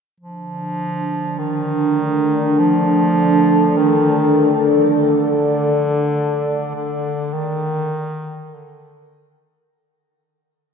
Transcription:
0.20 1.40 F3 loud
0.20 9.76 D4 medium
1.38 2.60 D#3 loud
1.69 9.75 A4 medium
2.59 3.78 F3 loud
3.77 4.70 D#3 medium
3.94 9.75 D5 medium
4.96 6.70 D3 medium
6.75 7.35 D3 medium
7.34 8.56 D#3 loud
8.55 9.45 D3 medium

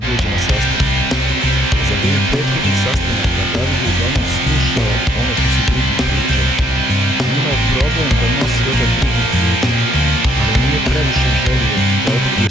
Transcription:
0.00 0.11 A#1 medium
0.00 0.17 A#2 medium
0.00 0.17 F3 medium
0.00 0.17 A#3 medium
0.19 0.42 F1 medium
0.19 0.48 F2 medium
0.19 0.48 C3 medium
0.19 0.49 F3 loud
0.19 kick loud
0.19 closed hi-hat medium
0.49 0.69 C2 loud
0.49 1.10 C3 medium
0.49 1.11 G3 medium
0.49 1.12 C4 medium
0.49 kick loud
0.49 crash loud
0.80 1.00 C2 medium
0.80 kick medium
0.80 open hi-hat medium
1.11 1.31 C2 medium
1.11 1.40 C3 medium
1.11 1.41 G3 medium
1.11 1.42 C4 medium
1.11 snare loud
1.11 open hi-hat medium
1.41 1.62 C2 medium
1.41 1.71 C3 medium
1.41 1.72 G3 medium
1.41 1.73 C4 medium
1.41 open hi-hat medium
1.72 1.92 C2 loud
1.72 2.31 C3 medium
1.72 2.32 G3 loud
1.72 2.33 C4 loud
1.72 kick loud
1.72 open hi-hat medium
2.02 2.23 G2 medium
2.02 open hi-hat medium
2.33 2.53 C3 medium
2.33 2.63 G3 medium
2.33 snare loud
2.33 open hi-hat medium
2.63 2.83 G2 medium
2.63 2.92 C3 medium
2.63 2.92 G3 loud
2.63 5.07 C4 loud
2.63 open hi-hat medium
2.93 3.13 F1 medium
2.93 3.54 F2 medium
2.93 3.54 C3 medium
2.93 3.55 F3 loud
2.93 kick loud
2.93 open hi-hat medium
3.24 3.44 F1 medium
3.24 kick medium
3.24 open hi-hat medium
3.54 3.74 F1 medium
3.54 3.85 F2 medium
3.54 3.85 C3 medium
3.54 3.85 F3 medium
3.54 snare loud
3.54 open hi-hat medium
3.85 4.05 F1 medium
3.85 4.15 F2 medium
3.85 4.16 C3 medium
3.85 4.16 F3 medium
3.85 open hi-hat medium
4.15 4.35 F1 loud
4.15 4.76 F2 loud
4.15 4.76 C3 loud
4.15 4.77 F3 loud
4.15 kick loud
4.15 open hi-hat medium
4.46 4.65 C2 medium
4.46 open hi-hat medium
4.76 4.96 A#1 loud
4.76 5.05 F2 medium
4.76 5.06 C3 medium
4.76 5.06 F3 medium
4.76 snare loud
4.76 open hi-hat medium
5.07 5.26 C2 loud
5.07 5.36 C3 loud
5.07 5.37 G3 loud
5.07 5.37 C4 loud
5.07 kick loud
5.07 open hi-hat medium
5.37 5.57 C2 loud
5.37 5.97 C3 medium
5.37 5.98 G3 loud
5.37 5.98 C4 loud
5.37 crash loud
5.68 5.87 C2 medium
5.68 kick medium
5.68 open hi-hat medium
5.98 6.18 C2 medium
5.98 6.27 C3 medium
5.98 6.28 G3 medium
5.98 6.28 C4 medium
5.98 snare loud
5.98 open hi-hat medium
6.28 6.48 C2 medium
6.28 6.58 C3 medium
6.28 6.58 G3 medium
6.28 6.58 C4 loud
6.28 open hi-hat medium
6.58 6.78 C2 loud
6.58 7.18 C3 loud
6.58 7.19 G3 loud
6.58 7.19 C4 loud
6.58 kick loud
6.58 open hi-hat medium
6.89 7.09 G2 medium
6.89 open hi-hat medium
7.19 7.39 C3 loud
7.19 7.49 C3 loud
7.19 7.49 G3 medium
7.19 7.50 C4 medium
7.19 snare loud
7.50 7.70 A1 loud
7.50 7.79 C3 medium
7.50 7.79 G3 medium
7.50 7.79 C4 medium
7.50 open hi-hat medium
7.80 8.00 A#1 loud
7.80 8.40 A#2 loud
7.80 8.40 F3 medium
7.80 8.41 A#3 loud
7.80 kick loud
7.80 open hi-hat medium
8.11 8.31 A#1 medium
8.11 kick medium
8.11 open hi-hat medium
8.41 8.62 A#1 medium
8.41 8.71 A#2 medium
8.41 8.72 F3 medium
8.41 8.72 A#3 medium
8.41 snare loud
8.41 open hi-hat medium
8.72 8.92 A#1 loud
8.72 9.01 A#2 medium
8.72 9.02 F3 medium
8.72 9.02 A#3 medium
8.72 open hi-hat medium
9.02 9.22 A#1 loud
9.02 9.63 F3 loud
9.02 9.63 A#3 loud
9.02 kick loud
9.02 open hi-hat medium
9.32 9.53 F2 medium
9.32 open hi-hat medium
9.63 9.83 A#2 loud
9.63 9.93 A#2 medium
9.63 9.93 F3 loud
9.63 9.93 A#3 medium
9.63 snare medium
9.94 10.13 D2 medium
9.94 10.22 A#2 medium
9.94 10.23 F3 medium
9.94 10.23 A#3 medium
9.94 open hi-hat medium
10.24 10.44 C2 medium
10.24 10.84 C3 medium
10.24 10.84 G3 medium
10.24 10.85 C4 medium
10.24 kick loud
10.24 crash loud
10.55 10.75 C2 medium
10.55 kick medium
10.55 open hi-hat medium
10.85 11.05 C2 medium
10.85 11.14 C3 medium
10.85 11.15 G3 medium
10.85 11.16 C4 loud
10.85 snare loud
10.85 open hi-hat medium
11.15 11.35 C2 loud
11.15 11.44 C3 medium
11.15 11.45 G3 medium
11.15 11.46 C4 medium
11.15 open hi-hat medium
11.45 11.65 C2 loud
11.45 12.06 C3 loud
11.45 12.07 G3 medium
11.45 12.08 C4 loud
11.45 kick loud
11.45 open hi-hat medium
11.77 11.96 G2 medium
11.77 open hi-hat medium
12.07 12.27 C3 loud
12.07 12.36 C3 medium
12.07 12.37 G3 loud
12.07 12.37 C4 medium
12.07 snare loud
12.07 open hi-hat medium
12.37 12.47 G2 medium
12.37 12.47 C3 medium
12.37 12.47 G3 medium
12.37 12.47 C4 loud
12.37 open hi-hat medium

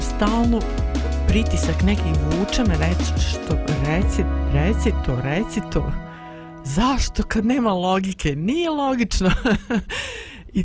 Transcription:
0.00 0.80 F#1 loud
0.00 0.60 B3 medium
0.00 0.61 B3 medium
0.00 0.61 C#4 medium
0.00 0.95 C#4 medium
0.00 0.44 E4 medium
0.00 0.61 E4 medium
0.00 0.62 G#4 medium
0.00 1.05 B4 medium
0.00 0.26 E5 loud
0.00 3.98 F#5 medium
0.00 1.27 E6 medium
0.00 snare soft
0.10 closed hi-hat medium
0.10 ride medium
0.27 1.35 E5 loud
0.27 snare loud
0.27 closed hi-hat medium
0.27 ride medium
0.36 snare medium
0.44 1.35 E4 medium
0.44 kick loud
0.44 open hi-hat medium
0.44 ride medium
0.60 0.76 B3 medium
0.60 0.95 B3 medium
0.60 0.76 C#4 medium
0.60 0.77 E4 medium
0.60 0.77 G#4 loud
0.60 closed hi-hat medium
0.60 ride medium
0.70 snare soft
0.77 0.88 B1 medium
0.77 1.01 B3 medium
0.77 1.02 C#4 medium
0.77 1.02 E4 medium
0.77 1.02 G#4 medium
0.77 kick loud
0.77 closed hi-hat medium
0.77 ride medium
0.87 1.28 C#2 loud
0.95 1.69 B3 medium
0.95 snare loud
0.95 closed hi-hat medium
0.95 ride medium
1.03 1.27 B3 medium
1.03 1.27 C#4 medium
1.03 1.27 E4 medium
1.03 1.28 B4 medium
1.12 open hi-hat medium
1.12 ride medium
1.28 1.96 D#2 loud
1.28 1.95 A#3 medium
1.28 1.95 C#4 medium
1.28 1.96 D#4 medium
1.28 1.96 F#4 loud
1.28 3.99 C#5 medium
1.28 2.31 D#5 loud
1.28 3.99 D#6 medium
1.28 kick loud
1.28 closed hi-hat medium
1.28 ride medium
1.46 2.48 D#4 medium
1.46 closed hi-hat loud
1.46 ride medium
1.63 1.97 A#3 medium
1.63 snare loud
1.63 closed hi-hat medium
1.63 open hi-hat medium
1.72 snare medium
1.80 kick loud
1.80 snare soft
1.80 open hi-hat medium
1.80 ride medium
1.89 snare medium
1.97 2.30 D#2 medium
1.97 2.12 A#3 medium
1.97 2.65 A#3 medium
1.97 2.13 C#4 medium
1.97 2.13 D#4 medium
1.97 2.13 F#4 medium
1.97 snare soft
1.97 closed hi-hat medium
1.97 ride medium
2.14 2.38 A#3 medium
2.14 2.38 C#4 medium
2.14 2.38 D#4 medium
2.14 2.39 F#4 medium
2.14 kick medium
2.14 closed hi-hat loud
2.14 ride medium
2.31 3.33 D#5 loud
2.31 snare loud
2.31 closed hi-hat medium
2.31 ride medium
2.39 2.62 A#3 medium
2.39 2.63 C#4 medium
2.39 2.64 D#4 medium
2.39 2.64 A#4 medium
2.39 ride soft
2.48 5.19 D#4 medium
2.48 snare loud
2.48 open hi-hat medium
2.48 ride medium
2.57 ride soft
2.64 3.32 D#2 loud
2.64 3.31 A#3 medium
2.64 2.99 A#3 medium
2.64 3.31 C#4 medium
2.64 3.32 D#4 medium
2.64 3.33 F#4 medium
2.64 kick loud
2.64 closed hi-hat medium
2.64 ride medium
2.74 snare loud
2.74 ride medium
2.83 snare loud
2.83 closed hi-hat loud
2.83 open hi-hat medium
2.92 snare loud
2.92 open hi-hat medium
3.00 4.08 A#3 medium
3.00 snare loud
3.00 closed hi-hat medium
3.00 open hi-hat medium
3.09 ride soft
3.17 kick loud
3.17 open hi-hat medium
3.17 ride medium
3.33 3.48 A#3 medium
3.33 3.49 C#4 medium
3.33 3.49 D#4 medium
3.33 3.50 F#4 loud
3.33 5.12 D#5 loud
3.33 closed hi-hat medium
3.33 ride medium
3.42 snare soft
3.50 3.74 A#3 medium
3.50 3.74 C#4 medium
3.50 3.67 C#4 medium
3.50 3.75 D#4 medium
3.50 3.75 F#4 medium
3.50 kick loud
3.50 closed hi-hat loud
3.68 6.58 C#4 loud
3.68 snare loud
3.68 closed hi-hat medium
3.68 ride medium
3.75 3.99 A#3 medium
3.75 4.00 C#4 medium
3.75 3.98 D#4 medium
3.75 4.00 A#4 medium
3.75 kick medium
3.75 ride soft
3.85 5.76 C#5 loud
3.85 open hi-hat medium
3.85 ride medium
3.94 4.01 A#1 medium
3.99 5.00 C#2 loud
3.99 7.51 E3 medium
3.99 7.12 B3 medium
3.99 8.19 D#4 medium
3.99 8.20 E4 medium
3.99 8.21 F#4 medium
3.99 7.51 D#5 medium
3.99 7.51 F#5 medium
3.99 7.51 B5 medium
3.99 kick loud
4.04 8.22 B4 medium

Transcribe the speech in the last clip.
stalno pritisak neki vuče me reč, što reci, reci to, reci to. Zašto? Kad nema logike. Nije logično. I